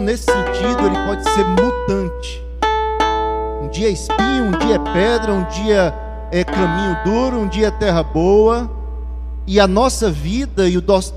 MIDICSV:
0, 0, Header, 1, 2, 480
1, 0, Start_track
1, 0, Tempo, 643087
1, 222, Time_signature, 4, 2, 24, 8
1, 704, Tempo, 679502
1, 1664, Tempo, 740741
1, 2624, Tempo, 829876
1, 3104, Tempo, 940439
1, 3584, Tempo, 1015228
1, 4544, Tempo, 985222
1, 5504, Tempo, 1045296
1, 6219, End_track
2, 0, Start_track
2, 0, Title_t, "Pipa"
2, 0, Program_c, 0, 105
2, 208, Note_on_c, 0, 71, 78
2, 213, Note_on_c, 0, 47, 44
2, 346, Note_on_c, 0, 55, 40
2, 474, Note_on_c, 0, 59, 39
2, 585, Note_on_c, 0, 62, 39
2, 702, Note_off_c, 0, 59, 0
2, 704, Note_on_c, 0, 67, 38
2, 902, Note_off_c, 0, 71, 0
2, 925, Note_off_c, 0, 67, 0
2, 928, Note_on_c, 0, 69, 70
2, 1146, Note_off_c, 0, 69, 0
2, 1149, Note_on_c, 0, 71, 79
2, 1297, Note_off_c, 0, 55, 0
2, 1541, Note_off_c, 0, 62, 0
2, 1660, Note_off_c, 0, 47, 0
2, 1858, Note_off_c, 0, 71, 0
2, 1873, Note_on_c, 0, 69, 62
2, 2103, Note_off_c, 0, 69, 0
2, 2116, Note_on_c, 0, 69, 69
2, 2127, Note_on_c, 0, 45, 40
2, 2778, Note_off_c, 0, 69, 0
2, 2805, Note_on_c, 0, 69, 41
2, 2854, Note_off_c, 0, 69, 0
2, 2856, Note_on_c, 0, 67, 55
2, 3037, Note_off_c, 0, 67, 0
2, 3055, Note_on_c, 0, 64, 40
2, 3097, Note_on_c, 0, 50, 36
2, 3099, Note_off_c, 0, 64, 0
2, 3102, Note_off_c, 0, 45, 0
2, 3102, Note_on_c, 0, 62, 51
2, 3228, Note_on_c, 0, 57, 31
2, 3806, Note_off_c, 0, 62, 0
2, 4015, Note_off_c, 0, 50, 0
2, 4021, Note_on_c, 0, 50, 32
2, 4038, Note_off_c, 0, 57, 0
2, 4044, Note_on_c, 0, 57, 33
2, 4070, Note_on_c, 0, 62, 33
2, 5779, Note_off_c, 0, 50, 0
2, 5802, Note_off_c, 0, 57, 0
2, 5827, Note_off_c, 0, 62, 0
2, 6219, End_track
0, 0, End_of_file